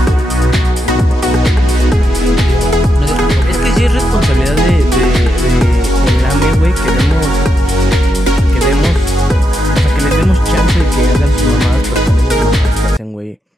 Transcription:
Already playing: B3 D#4
0.07 B1 B3 D#4 F#4 G#4, kick, cross-stick, closed hi-hat, cabasa
0.19 closed hi-hat, cabasa
0.30 open hi-hat, cabasa
0.42 closed hi-hat, cabasa
0.53 B1 B3 D#4 F#4, kick, clap, closed hi-hat, cabasa
0.65 closed hi-hat, cabasa
0.76 open hi-hat, cabasa
0.88 B1 B3 D#4 F#4, closed hi-hat, cabasa
0.99 kick, closed hi-hat, cabasa
1.11 closed hi-hat
1.22 B1 B3 D#4 F#4, open hi-hat, cabasa
1.34 cross-stick, closed hi-hat, cabasa
1.46 kick, clap, closed hi-hat, cabasa
1.57 cross-stick, closed hi-hat
1.69 open hi-hat, cabasa
1.80 closed hi-hat, cabasa
1.92 E1 E3 B3 E4 G#4, kick, cross-stick, closed hi-hat, cabasa
2.03 closed hi-hat, cabasa
2.15 open hi-hat, cabasa
2.26 closed hi-hat, cabasa
2.38 E1 E4 G#4, kick, clap, closed hi-hat, cabasa
2.49 clap, closed hi-hat, cabasa
2.61 open hi-hat, cabasa
2.72 E1 B3 E4 G#4, closed hi-hat, cabasa
2.84 kick, closed hi-hat, cabasa
2.96 closed hi-hat
3.07 open hi-hat, cabasa
3.19 E1 B3 E4 G#4, cross-stick, closed hi-hat, cabasa
3.30 kick, clap, closed hi-hat, cabasa
3.42 cross-stick, closed hi-hat
3.53 open hi-hat, cabasa
3.65 closed hi-hat, cabasa
3.76 E1 B3 G#4, kick, cross-stick, closed hi-hat, cabasa
3.88 closed hi-hat, cabasa
3.99 open hi-hat, cabasa
4.11 closed hi-hat, cabasa
4.22 E1 B3 E4 G#4, kick, clap, closed hi-hat, cabasa
4.34 closed hi-hat, cabasa
4.46 open hi-hat, cabasa
4.57 E1 B3 E4 G#4, closed hi-hat, cabasa
4.69 kick, closed hi-hat, cabasa
4.80 closed hi-hat, cabasa
4.92 E1 B3 E4 F#4, open hi-hat, cabasa
5.03 cross-stick, closed hi-hat, cabasa
5.15 kick, clap, closed hi-hat, cabasa
5.26 cross-stick, closed hi-hat
5.38 open hi-hat, cabasa
5.49 closed hi-hat, cabasa
5.61 F#1 F#3 C#4 F#4 A#4, kick, cross-stick, closed hi-hat, ride, cabasa
5.73 closed hi-hat, cabasa
5.84 open hi-hat, ride, cabasa
5.96 closed hi-hat, cabasa
6.07 F#1 F#4 A#4, kick, clap, closed hi-hat, ride, cabasa
6.19 clap, closed hi-hat, cabasa
6.30 open hi-hat, ride, cabasa
6.42 F#1 C#4 F#4 A#4, closed hi-hat, cabasa
6.53 kick, closed hi-hat, ride, cabasa
6.65 closed hi-hat
6.76 open hi-hat, ride, cabasa
6.88 F#1 C#4 F#4 A#4, cross-stick, closed hi-hat, cabasa
6.99 kick, clap, closed hi-hat, ride, cabasa
7.11 cross-stick, closed hi-hat
7.22 open hi-hat, ride, cabasa
7.34 closed hi-hat, cabasa
7.46 F#1 C#4 F#4 A#4, kick, cross-stick, closed hi-hat, ride, cabasa
7.57 closed hi-hat, cabasa
7.69 open hi-hat, ride, cabasa
7.80 closed hi-hat, cabasa
7.92 F#1 C#4 F#4 A#4, kick, clap, closed hi-hat, ride, cabasa
8.03 closed hi-hat, cabasa
8.15 open hi-hat, ride, cabasa
8.26 F#1 C#4 F#4 A#4, closed hi-hat, cabasa
8.38 kick, closed hi-hat, ride, cabasa
8.49 closed hi-hat
8.61 F#1 C#4 F#4 G#4, open hi-hat, ride, cabasa
8.73 cross-stick, closed hi-hat, cabasa
8.84 kick, clap, closed hi-hat, ride, cabasa
8.96 cross-stick, closed hi-hat
9.07 open hi-hat, ride, cabasa
9.19 closed hi-hat, cabasa
9.30 G#1 G#3 B3 D#4 B4, kick, cross-stick, closed hi-hat, ride, cabasa
9.42 closed hi-hat, cabasa
9.53 open hi-hat, ride, cabasa
9.65 closed hi-hat, cabasa
9.76 G#1 D#4 G#4 B4, kick, clap, closed hi-hat, ride, cabasa
9.88 clap, closed hi-hat, cabasa
9.99 open hi-hat, ride, cabasa
10.11 G#1 D#4 G#4 B4, closed hi-hat, cabasa
10.23 kick, closed hi-hat, ride, cabasa
10.34 closed hi-hat
10.46 open hi-hat, ride, cabasa
10.57 G#1 D#4 G#4 B4, cross-stick, closed hi-hat, cabasa
10.69 kick, clap, closed hi-hat, ride, cabasa
10.80 cross-stick, closed hi-hat
10.92 open hi-hat, ride, cabasa
11.03 closed hi-hat, cabasa
11.15 G#1 D#4 G#4 B4, kick, cross-stick, closed hi-hat, ride, cabasa
11.26 closed hi-hat, cabasa
11.38 open hi-hat, ride, cabasa
11.49 closed hi-hat, cabasa
11.61 G#1 D#4 B4, kick, clap, closed hi-hat, ride, cabasa
11.73 closed hi-hat, cabasa
11.84 clap, open hi-hat, ride, cabasa
11.96 G#1 D#4 G#4 B4, closed hi-hat, cabasa
12.07 kick, closed hi-hat, ride, cabasa
12.19 closed hi-hat, cabasa
12.30 G#1 D#4 G#4 A#4, open hi-hat, ride, cabasa
12.42 cross-stick, closed hi-hat, cabasa
12.53 kick, clap, closed hi-hat, ride, cabasa
12.65 cross-stick, closed hi-hat, cabasa
12.76 open hi-hat, ride, cabasa
12.88 closed hi-hat, cabasa

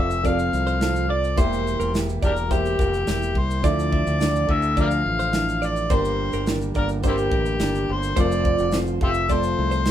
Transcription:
Already playing: F1 C4 F4 A4
0.00 C4 E5
0.10 shaker
0.23 F3 C4 F4 A4 D5 F5, kick, shaker
0.39 shaker
0.53 C2, shaker
0.67 C5, shaker
0.79 F3 C4 F4 A4, snare, shaker
0.96 shaker
1.08 F4 A4 D5
1.24 shaker
1.36 E1 E3 G3 A#3 E4 G4 C5 E5, kick, shaker
1.53 shaker
1.67 shaker
1.80 E1 A#4, shaker
1.93 G3 A#3 E4 G4, snare, shaker
2.09 shaker
2.22 E1 A#3 D4 E4 G4 A#4 D5, kick, shaker
2.36 shaker
2.49 E3 G3 A#3 E4 G4 C5 E5, kick, shaker
2.53 G4
2.65 shaker
2.79 F1 A#4, kick, shaker
2.94 shaker
3.06 E1 G3 A#3 E4 G4, snare, shaker
3.22 shaker
3.35 C2 C5, kick
3.51 shaker
3.62 D2 D3 F3 D4 E4 F4 A4 D5 E5, kick, shaker
3.67 D5
3.79 shaker
3.92 E5, kick
4.07 D2, shaker
4.20 F3 D4 E4 A4 D5, snare, shaker
4.36 shaker
4.47 D2 D4 E4 A4 E5, kick
4.52 E5
4.62 shaker
4.76 D3 F3 D4 F4 A4 D5, kick, shaker
4.81 A#4 D5 F5
4.91 shaker
5.06 A1
5.19 C5, shaker
5.32 F3 D4 E4 A4, snare, shaker
5.49 shaker
5.62 D5, shaker
5.76 shaker
5.89 G1 G2 D3 G3 A#3 D4 G4 A#4 C5 D5, kick, shaker
5.94 C5
6.05 shaker
6.33 G1 A#4, shaker
6.46 G3 A#3 D4 A#4, snare, shaker
6.61 shaker
6.74 G1 G3 A#3 D4 A#4 D5, kick, shaker
6.89 shaker
7.02 G2 D3 G3 A#3 D4 G4 A#4 C5 D5, kick, shaker
7.08 C4 E4 G4
7.18 shaker
7.32 A1 A#4, kick
7.46 shaker
7.59 G1 G3 A#3 D4 A#4, snare, shaker
7.75 shaker
7.89 G1 C5
8.03 shaker
8.16 F1 F3 A3 C4 F4 A4 A#4 C5, kick, shaker
8.21 C5 D5
8.32 shaker
8.45 D5, kick
8.58 F1, shaker
8.71 F3 C4 F4 A4 C5, snare, shaker
8.87 shaker
9.01 F1 C4 F4 G4 A4 C5 E5 F5, kick
9.14 shaker
9.29 F3 A3 C4 F4 A4 C5 D5, kick, shaker
9.43 shaker
9.59 C2
9.71 C5, shaker
9.86 F3, snare, shaker

